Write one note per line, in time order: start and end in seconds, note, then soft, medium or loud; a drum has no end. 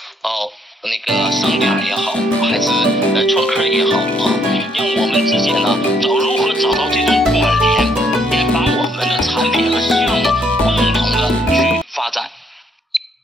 1.08 1.61 E2 medium
1.08 1.61 B2 medium
1.08 1.61 D3 medium
1.08 1.62 G3 medium
1.08 1.60 B3 medium
1.08 1.43 D4 medium
1.08 1.60 E4 medium
1.08 high conga soft
1.08 long guiro medium
1.26 high conga soft
1.26 claves medium
1.44 1.61 G4 medium
1.44 high conga medium
1.44 short guiro medium
1.61 1.78 B2 soft
1.61 1.79 D3 soft
1.61 1.78 G3 medium
1.61 1.78 B3 medium
1.61 1.96 C#4 medium
1.61 1.78 E4 medium
1.61 high conga soft
1.61 short guiro medium
1.78 muted steel-string acoustic guitar stroke soft
1.78 high conga soft
1.78 long guiro medium
1.78 claves medium
1.96 2.31 G4 medium
1.96 high conga soft
2.14 2.49 E3 soft
2.14 2.49 G3 soft
2.14 2.50 C#4 soft
2.14 2.49 E4 soft
2.14 high conga medium
2.14 short guiro medium
2.31 2.66 D5 medium
2.31 high conga medium
2.31 short guiro medium
2.49 3.01 E2 medium
2.49 3.02 B2 medium
2.49 3.02 D3 medium
2.49 3.03 G3 medium
2.49 3.02 B3 medium
2.49 3.02 E4 medium
2.49 high conga soft
2.49 long guiro medium
2.49 claves medium
2.67 2.84 B4 medium
2.67 high conga soft
2.84 3.02 D5 medium
2.84 high conga medium
2.84 short guiro medium
3.02 3.19 B2 soft
3.02 3.20 D3 medium
3.02 3.20 G3 medium
3.02 3.20 B3 medium
3.02 3.19 E4 medium
3.02 3.36 G4 medium
3.02 high conga soft
3.02 short guiro medium
3.02 claves medium
3.20 muted steel-string acoustic guitar stroke soft
3.20 high conga soft
3.20 long guiro medium
3.37 3.54 C5 medium
3.37 high conga soft
3.55 3.90 E3 soft
3.55 3.90 A#3 soft
3.55 3.90 C4 soft
3.55 3.91 E4 soft
3.55 3.90 G4 medium
3.55 high conga soft
3.55 short guiro medium
3.55 claves medium
3.73 high conga medium
3.73 short guiro medium
3.90 4.42 E2 medium
3.90 4.43 B2 medium
3.90 4.43 D3 medium
3.90 4.43 G3 medium
3.90 4.42 B3 medium
3.90 4.25 D4 medium
3.90 4.42 E4 medium
3.90 high conga soft
3.90 long guiro medium
4.08 high conga soft
4.08 claves medium
4.26 4.43 G4 medium
4.26 high conga medium
4.26 short guiro medium
4.42 4.60 B2 medium
4.42 4.60 D3 medium
4.42 4.59 G3 medium
4.42 4.60 B3 medium
4.42 4.78 C#4 medium
4.42 4.60 E4 medium
4.42 high conga soft
4.42 short guiro medium
4.60 muted steel-string acoustic guitar stroke soft
4.60 high conga soft
4.60 long guiro medium
4.60 claves medium
4.78 5.13 G4 medium
4.78 high conga soft
4.95 5.30 E3 soft
4.95 5.31 G3 soft
4.95 5.31 C#4 soft
4.95 5.31 E4 soft
4.95 high conga medium
4.95 short guiro medium
5.13 5.48 D5 medium
5.13 high conga medium
5.13 short guiro medium
5.30 5.83 E2 medium
5.30 5.83 B2 medium
5.30 5.84 D3 medium
5.30 5.84 G3 medium
5.30 5.84 B3 medium
5.30 5.83 E4 medium
5.30 high conga soft
5.30 long guiro medium
5.30 claves medium
5.49 5.66 B4 medium
5.49 high conga soft
5.67 5.84 D5 medium
5.67 high conga medium
5.67 short guiro medium
5.84 6.02 B2 soft
5.84 6.02 D3 soft
5.84 6.02 G3 medium
5.84 6.02 B3 medium
5.84 6.01 E4 medium
5.84 6.18 G4 medium
5.84 high conga soft
5.84 short guiro medium
5.84 claves medium
6.02 muted steel-string acoustic guitar stroke medium
6.02 high conga soft
6.02 long guiro medium
6.20 6.37 C5 medium
6.20 high conga soft
6.37 6.72 E3 soft
6.37 6.72 A#3 soft
6.37 6.73 C4 soft
6.37 6.73 E4 soft
6.37 6.72 G4 medium
6.37 high conga soft
6.37 short guiro medium
6.37 claves medium
6.55 short guiro medium
6.71 7.21 D2 medium
6.71 7.24 D3 medium
6.71 7.25 A3 medium
6.71 6.90 D4 medium
6.71 7.25 D4 medium
6.71 7.24 F#4 medium
6.71 high bongo medium
6.71 high conga soft
6.71 long guiro medium
6.90 7.24 F#4 medium
6.90 high conga soft
6.90 claves medium
7.08 7.25 F#5 medium
7.08 high bongo medium
7.08 high conga medium
7.08 short guiro medium
7.25 7.74 A1 medium
7.25 7.42 A3 medium
7.25 7.42 D4 medium
7.25 7.42 F#4 medium
7.25 7.60 D5 medium
7.25 7.44 E5 medium
7.25 high bongo soft
7.25 high conga soft
7.25 short guiro medium
7.42 7.96 D5 medium
7.42 muted steel-string acoustic guitar stroke medium
7.42 high bongo medium
7.42 high conga soft
7.42 long guiro medium
7.42 claves medium
7.60 7.77 A4 medium
7.60 high bongo soft
7.60 high conga soft
7.77 8.60 B1 medium
7.77 8.12 D3 soft
7.77 8.12 A3 soft
7.77 8.13 D4 soft
7.77 8.13 F#4 soft
7.77 7.95 D5 medium
7.77 high bongo medium
7.77 low bongo medium
7.77 high conga medium
7.77 short guiro medium
7.95 8.30 B4 medium
7.95 8.14 C#5 medium
7.95 high bongo soft
7.95 high conga medium
7.95 short guiro medium
8.13 8.65 B2 medium
8.13 8.65 D3 medium
8.13 8.67 B3 medium
8.13 8.66 D4 medium
8.13 8.65 F#4 medium
8.13 8.30 B4 medium
8.13 high bongo medium
8.13 high conga soft
8.13 long guiro medium
8.13 claves medium
8.31 8.65 F#4 medium
8.31 8.80 B4 medium
8.31 high bongo soft
8.31 high conga soft
8.48 high bongo soft
8.48 high conga medium
8.48 short guiro medium
8.66 9.15 B2 medium
8.66 8.83 D3 medium
8.66 8.84 B3 medium
8.66 9.00 D4 medium
8.66 8.83 D4 medium
8.66 8.83 F#4 medium
8.66 high conga soft
8.66 short guiro medium
8.66 claves medium
8.84 muted steel-string acoustic guitar stroke soft
8.84 high bongo medium
8.84 high conga soft
8.84 long guiro medium
9.01 9.35 F#4 medium
9.01 high bongo soft
9.01 high conga soft
9.18 10.01 E2 medium
9.18 9.53 D3 soft
9.18 9.53 B3 soft
9.18 9.54 D4 soft
9.18 9.54 F#4 soft
9.18 high bongo medium
9.18 low bongo medium
9.18 high conga soft
9.18 short guiro medium
9.18 claves medium
9.36 9.54 B4 medium
9.36 high bongo soft
9.36 high conga medium
9.36 short guiro medium
9.54 10.06 B2 medium
9.54 10.09 E3 medium
9.54 10.07 G#3 medium
9.54 10.07 B3 medium
9.54 9.71 E4 medium
9.54 10.06 E4 medium
9.54 high bongo medium
9.54 high conga soft
9.54 long guiro medium
9.72 10.06 G#4 medium
9.72 high conga soft
9.72 claves medium
9.90 10.07 F#5 loud
9.90 high bongo medium
9.90 high conga medium
9.90 short guiro medium
10.07 10.56 B1 loud
10.07 10.24 E3 medium
10.07 10.24 G#3 medium
10.07 10.24 B3 medium
10.07 10.24 E4 medium
10.07 10.41 E5 medium
10.07 10.24 E5 medium
10.07 high bongo soft
10.07 high conga soft
10.07 short guiro medium
10.24 10.78 D5 medium
10.24 muted steel-string acoustic guitar stroke soft
10.24 high bongo medium
10.24 high conga soft
10.24 long guiro medium
10.24 claves medium
10.42 10.59 B4 medium
10.42 high bongo soft
10.42 high conga soft
10.59 11.42 A1 medium
10.59 10.94 E3 soft
10.59 10.94 G#3 soft
10.59 10.94 B3 soft
10.59 10.95 E4 soft
10.59 10.77 E5 medium
10.59 high bongo medium
10.59 low bongo medium
10.59 high conga medium
10.59 short guiro medium
10.77 11.12 B4 medium
10.77 10.94 C#5 medium
10.77 high bongo soft
10.77 high conga medium
10.77 short guiro medium
10.94 11.47 E3 medium
10.94 11.48 B3 medium
10.94 11.47 C#4 medium
10.94 11.45 E4 medium
10.94 11.12 B4 medium
10.94 high bongo medium
10.94 high conga soft
10.94 long guiro medium
10.94 claves medium
11.12 11.47 A4 medium
11.12 11.62 B4 medium
11.12 high bongo soft
11.12 high conga soft
11.30 high bongo soft
11.30 high conga medium
11.30 short guiro medium
11.46 11.82 E2 loud
11.46 11.64 B3 medium
11.46 11.64 C#4 medium
11.46 11.64 E4 medium
11.46 11.82 E4 medium
11.46 high bongo medium
11.46 high conga soft
11.46 short guiro medium
11.46 claves medium
11.59 high bongo medium
11.65 muted steel-string acoustic guitar stroke soft
11.65 high conga soft
11.65 long guiro medium
11.71 low bongo medium